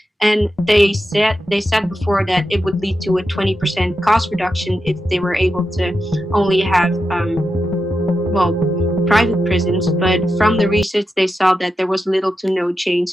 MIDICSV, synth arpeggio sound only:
0, 0, Header, 1, 2, 480
1, 0, Start_track
1, 0, Key_signature, -4, "minor"
1, 0, Tempo, 714286
1, 275, Time_signature, 4, 2, 24, 8
1, 7276, End_track
2, 0, Start_track
2, 0, Title_t, "Synth arpeggio sound"
2, 0, Program_c, 0, 84
2, 273, Note_on_c, 0, 41, 72
2, 346, Note_off_c, 0, 41, 0
2, 393, Note_on_c, 0, 53, 89
2, 437, Note_off_c, 0, 53, 0
2, 514, Note_on_c, 0, 41, 67
2, 586, Note_off_c, 0, 41, 0
2, 634, Note_on_c, 0, 44, 66
2, 706, Note_off_c, 0, 44, 0
2, 753, Note_on_c, 0, 51, 94
2, 825, Note_off_c, 0, 51, 0
2, 874, Note_on_c, 0, 41, 68
2, 917, Note_off_c, 0, 41, 0
2, 992, Note_on_c, 0, 53, 70
2, 1101, Note_off_c, 0, 53, 0
2, 1114, Note_on_c, 0, 41, 66
2, 1186, Note_off_c, 0, 41, 0
2, 1233, Note_on_c, 0, 53, 94
2, 1277, Note_off_c, 0, 53, 0
2, 1353, Note_on_c, 0, 41, 70
2, 1425, Note_off_c, 0, 41, 0
2, 1473, Note_on_c, 0, 44, 69
2, 1546, Note_off_c, 0, 44, 0
2, 1593, Note_on_c, 0, 51, 89
2, 1666, Note_off_c, 0, 51, 0
2, 1714, Note_on_c, 0, 41, 78
2, 1757, Note_off_c, 0, 41, 0
2, 1835, Note_on_c, 0, 53, 69
2, 1942, Note_off_c, 0, 53, 0
2, 1953, Note_on_c, 0, 41, 69
2, 2025, Note_off_c, 0, 41, 0
2, 2074, Note_on_c, 0, 53, 92
2, 2117, Note_off_c, 0, 53, 0
2, 2194, Note_on_c, 0, 41, 70
2, 2266, Note_off_c, 0, 41, 0
2, 2314, Note_on_c, 0, 44, 71
2, 2386, Note_off_c, 0, 44, 0
2, 2435, Note_on_c, 0, 51, 92
2, 2506, Note_off_c, 0, 51, 0
2, 2554, Note_on_c, 0, 41, 70
2, 2597, Note_off_c, 0, 41, 0
2, 2675, Note_on_c, 0, 53, 76
2, 2782, Note_off_c, 0, 53, 0
2, 2796, Note_on_c, 0, 41, 67
2, 2867, Note_off_c, 0, 41, 0
2, 2915, Note_on_c, 0, 53, 91
2, 2958, Note_off_c, 0, 53, 0
2, 3035, Note_on_c, 0, 41, 67
2, 3106, Note_off_c, 0, 41, 0
2, 3155, Note_on_c, 0, 44, 77
2, 3226, Note_off_c, 0, 44, 0
2, 3273, Note_on_c, 0, 51, 90
2, 3345, Note_off_c, 0, 51, 0
2, 3395, Note_on_c, 0, 41, 69
2, 3438, Note_off_c, 0, 41, 0
2, 3514, Note_on_c, 0, 53, 67
2, 3621, Note_off_c, 0, 53, 0
2, 3633, Note_on_c, 0, 41, 75
2, 3705, Note_off_c, 0, 41, 0
2, 3754, Note_on_c, 0, 53, 93
2, 3797, Note_off_c, 0, 53, 0
2, 3874, Note_on_c, 0, 41, 74
2, 3946, Note_off_c, 0, 41, 0
2, 3995, Note_on_c, 0, 44, 69
2, 4066, Note_off_c, 0, 44, 0
2, 4115, Note_on_c, 0, 51, 93
2, 4186, Note_off_c, 0, 51, 0
2, 4234, Note_on_c, 0, 41, 69
2, 4277, Note_off_c, 0, 41, 0
2, 4356, Note_on_c, 0, 53, 71
2, 4462, Note_off_c, 0, 53, 0
2, 4474, Note_on_c, 0, 41, 69
2, 4546, Note_off_c, 0, 41, 0
2, 4593, Note_on_c, 0, 53, 99
2, 4637, Note_off_c, 0, 53, 0
2, 4714, Note_on_c, 0, 41, 67
2, 4786, Note_off_c, 0, 41, 0
2, 4835, Note_on_c, 0, 44, 72
2, 4906, Note_off_c, 0, 44, 0
2, 4953, Note_on_c, 0, 51, 92
2, 5025, Note_off_c, 0, 51, 0
2, 5071, Note_on_c, 0, 41, 76
2, 5116, Note_off_c, 0, 41, 0
2, 5191, Note_on_c, 0, 53, 66
2, 5300, Note_off_c, 0, 53, 0
2, 5313, Note_on_c, 0, 41, 69
2, 5385, Note_off_c, 0, 41, 0
2, 5432, Note_on_c, 0, 53, 91
2, 5476, Note_off_c, 0, 53, 0
2, 5551, Note_on_c, 0, 41, 78
2, 5625, Note_off_c, 0, 41, 0
2, 5673, Note_on_c, 0, 44, 69
2, 5745, Note_off_c, 0, 44, 0
2, 5792, Note_on_c, 0, 51, 96
2, 5865, Note_off_c, 0, 51, 0
2, 5912, Note_on_c, 0, 41, 68
2, 5956, Note_off_c, 0, 41, 0
2, 6032, Note_on_c, 0, 53, 74
2, 6141, Note_off_c, 0, 53, 0
2, 6153, Note_on_c, 0, 41, 70
2, 6225, Note_off_c, 0, 41, 0
2, 6272, Note_on_c, 0, 53, 88
2, 6316, Note_off_c, 0, 53, 0
2, 6393, Note_on_c, 0, 41, 69
2, 6465, Note_off_c, 0, 41, 0
2, 6513, Note_on_c, 0, 44, 81
2, 6585, Note_off_c, 0, 44, 0
2, 6634, Note_on_c, 0, 51, 95
2, 6706, Note_off_c, 0, 51, 0
2, 6753, Note_on_c, 0, 41, 73
2, 6797, Note_off_c, 0, 41, 0
2, 6875, Note_on_c, 0, 53, 66
2, 6982, Note_off_c, 0, 53, 0
2, 6993, Note_on_c, 0, 41, 78
2, 7065, Note_off_c, 0, 41, 0
2, 7114, Note_on_c, 0, 53, 91
2, 7157, Note_off_c, 0, 53, 0
2, 7235, Note_on_c, 0, 41, 73
2, 7276, Note_off_c, 0, 41, 0
2, 7276, End_track
0, 0, End_of_file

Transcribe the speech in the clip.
and they said they said before that it would lead to a 20% cost reduction if they were able to only have um, well private prisons but from the research they saw that there was little to no change